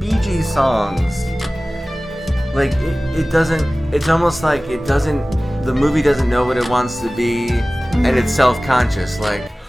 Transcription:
0.07 2.68 E3 medium
0.07 2.67 E3 medium
0.07 2.66 G3 medium
0.07 7.89 A3 medium
0.07 2.68 A4 medium
0.07 kick loud
0.07 closed hi-hat medium
0.11 0.94 G1 medium
0.11 2.68 A4 medium
0.11 2.69 B4 medium
0.11 0.56 A5 loud
0.56 1.00 G5 medium
0.97 2.24 B1 medium
0.97 1.43 F5 medium
0.97 kick loud
0.97 closed hi-hat medium
1.40 1.87 E5 medium
1.40 clap loud
1.40 closed hi-hat medium
1.87 2.26 D5 medium
2.27 2.68 B1 medium
2.27 2.74 D5 medium
2.27 kick medium
2.27 closed hi-hat medium
2.68 5.27 B2 medium
2.68 5.26 C3 medium
2.68 5.30 D3 medium
2.68 5.30 E4 medium
2.68 kick loud
2.68 closed hi-hat medium
2.72 3.55 C2 loud
2.72 4.42 E4 medium
2.72 3.67 C5 medium
2.72 4.44 D5 medium
3.59 4.47 D2 medium
3.59 closed hi-hat medium
4.01 clap loud
4.01 closed hi-hat medium
4.44 4.85 C2 medium
4.44 4.66 E4 soft
4.44 4.65 B4 medium
4.68 4.88 A4 medium
4.68 4.88 D5 medium
4.88 5.29 G#1 medium
4.88 5.10 B4 medium
4.88 5.10 E5 medium
4.88 kick medium
4.88 closed hi-hat medium
5.11 5.52 D5 medium
5.11 5.52 G5 medium
5.28 7.87 A2 medium
5.28 7.88 G3 medium
5.32 6.20 A1 loud
5.32 7.90 C3 medium
5.32 7.89 C4 medium
5.32 9.47 G4 medium
5.32 5.40 A#4 medium
5.32 kick loud
5.32 closed hi-hat medium
5.41 7.94 B4 medium
5.77 6.66 E5 medium
6.19 7.46 C2 medium
6.19 kick medium
6.19 closed hi-hat medium
6.61 7.06 A5 medium
6.61 clap loud
6.61 closed hi-hat medium
7.07 7.50 A5 loud
7.48 7.89 E1 medium
7.48 7.95 G5 loud
7.48 kick medium
7.48 closed hi-hat medium
7.90 8.76 F1 loud
7.90 9.47 D3 medium
7.90 9.47 F3 medium
7.90 9.47 A3 medium
7.90 9.47 D4 medium
7.90 8.76 F5 loud
7.90 kick loud
7.90 closed hi-hat medium
7.95 9.47 G4 medium
7.95 8.01 G#4 medium
8.03 9.47 A4 medium
8.79 9.47 G1 medium
8.79 9.21 E5 medium
8.79 kick loud
8.79 closed hi-hat medium
9.22 clap loud
9.22 closed hi-hat medium
9.26 9.47 D5 medium

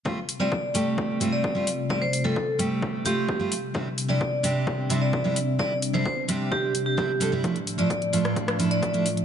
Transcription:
0.05 3.71 C3 medium
0.05 0.18 G3 medium
0.05 7.40 G3 medium
0.05 0.18 A3 medium
0.05 3.71 A3 medium
0.05 0.18 C4 medium
0.05 3.71 F4 medium
0.05 0.18 F4 medium
0.05 kick loud
0.29 open hi-hat medium
0.40 0.53 G3 medium
0.40 0.53 A3 medium
0.40 0.53 C4 medium
0.40 0.53 F4 medium
0.40 0.86 D5 medium
0.52 kick loud
0.74 1.18 G3 medium
0.74 1.18 A3 medium
0.74 1.18 C4 medium
0.74 1.18 G4 loud
0.74 open hi-hat medium
0.98 kick loud
1.20 1.53 G3 medium
1.20 1.53 A3 medium
1.20 1.53 C4 medium
1.20 1.53 F4 medium
1.20 open hi-hat medium
1.33 1.67 D5 medium
1.44 kick loud
1.55 1.68 G3 medium
1.55 1.68 A3 medium
1.55 1.68 C4 medium
1.55 1.68 F4 medium
1.67 open hi-hat medium
1.89 2.02 G3 medium
1.89 2.03 A3 medium
1.89 2.03 C4 medium
1.89 2.03 F4 medium
1.89 1.99 D5 medium
1.89 kick loud
2.02 2.22 C5 medium
2.13 open hi-hat loud
2.24 2.37 G3 loud
2.24 2.37 A3 medium
2.24 2.38 C4 medium
2.24 2.38 F4 medium
2.24 2.59 A4 medium
2.36 kick loud
2.59 3.02 G3 medium
2.59 3.03 A3 medium
2.59 3.03 C4 medium
2.59 3.03 G4 loud
2.59 open hi-hat loud
2.82 kick loud
3.05 3.37 G3 medium
3.05 3.37 A3 medium
3.05 3.37 C4 medium
3.05 3.38 F4 medium
3.05 3.40 G4 medium
3.05 open hi-hat loud
3.29 kick loud
3.39 3.52 G3 medium
3.39 3.53 A3 medium
3.39 3.53 C4 medium
3.39 3.53 F4 medium
3.52 open hi-hat loud
3.74 3.87 C3 medium
3.74 7.40 C3 medium
3.74 3.87 G3 medium
3.74 3.87 C4 medium
3.74 9.24 D4 medium
3.74 3.88 D4 medium
3.74 3.88 E4 medium
3.74 9.24 E5 medium
3.74 kick loud
3.98 open hi-hat loud
4.08 4.22 C3 medium
4.08 4.22 G3 medium
4.08 4.22 C4 medium
4.08 4.22 D4 medium
4.08 4.22 E4 loud
4.08 4.56 D5 medium
4.21 kick loud
4.43 4.87 C3 medium
4.43 4.87 G3 medium
4.43 4.87 C4 medium
4.43 4.88 D4 medium
4.43 4.88 G4 loud
4.43 open hi-hat loud
4.67 kick loud
4.89 5.22 C3 medium
4.89 5.22 G3 medium
4.89 5.22 C4 medium
4.89 5.22 D4 medium
4.89 5.22 E4 medium
4.89 open hi-hat loud
5.02 5.36 D5 medium
5.13 kick loud
5.24 5.37 C3 medium
5.24 5.37 G3 medium
5.24 5.37 C4 medium
5.24 5.38 D4 medium
5.24 5.38 E4 medium
5.36 open hi-hat loud
5.59 5.72 C3 medium
5.59 5.72 G3 medium
5.59 5.72 C4 medium
5.59 5.72 D4 medium
5.59 5.72 E4 medium
5.59 5.69 D5 medium
5.59 kick loud
5.82 open hi-hat loud
5.93 6.06 C3 medium
5.93 6.07 G3 medium
5.93 6.07 C4 medium
5.93 6.07 D4 medium
5.93 6.07 E4 loud
5.93 6.01 C5 medium
6.06 6.13 C5 medium
6.06 kick loud
6.28 6.72 C3 medium
6.28 6.72 G3 medium
6.28 6.72 C4 medium
6.28 6.72 D4 medium
6.28 6.72 G4 loud
6.28 open hi-hat loud
6.52 6.72 G4 medium
6.52 kick loud
6.75 open hi-hat loud
6.86 7.32 G4 medium
6.97 7.10 C3 medium
6.97 7.10 G3 medium
6.97 7.11 C4 medium
6.97 7.11 D4 medium
6.97 7.11 E4 medium
6.97 kick loud
7.20 7.29 G3 medium
7.20 7.30 C4 medium
7.20 7.30 D4 medium
7.20 7.30 A4 loud
7.20 open hi-hat loud
7.32 7.42 G3 medium
7.32 7.42 C4 medium
7.32 7.42 D4 medium
7.32 7.43 E4 medium
7.43 9.24 A2 medium
7.43 7.56 F3 medium
7.43 9.24 F3 medium
7.43 7.57 A3 medium
7.43 7.57 D4 medium
7.43 7.57 E4 medium
7.43 kick loud
7.43 closed hi-hat medium
7.56 closed hi-hat soft
7.67 open hi-hat loud
7.78 7.91 F3 medium
7.78 7.91 A3 medium
7.78 7.91 D4 medium
7.78 7.92 E4 medium
7.78 8.25 D5 medium
7.78 closed hi-hat soft
7.90 kick loud
7.90 closed hi-hat medium
8.02 closed hi-hat soft
8.13 8.56 F3 medium
8.13 8.57 A3 medium
8.13 8.57 D4 medium
8.13 8.57 F4 loud
8.13 open hi-hat medium
8.25 cross-stick medium
8.25 closed hi-hat soft
8.36 kick loud
8.36 closed hi-hat medium
8.48 cross-stick medium
8.48 closed hi-hat soft
8.59 8.91 F3 medium
8.59 8.91 A3 medium
8.59 8.91 D4 medium
8.59 8.92 E4 medium
8.59 open hi-hat loud
8.71 9.06 D5 medium
8.71 closed hi-hat soft
8.83 kick loud
8.83 closed hi-hat medium
8.93 9.06 F3 medium
8.93 9.07 A3 medium
8.93 9.07 D4 medium
8.93 9.07 E4 medium
8.93 closed hi-hat soft
9.06 open hi-hat loud
9.17 closed hi-hat soft

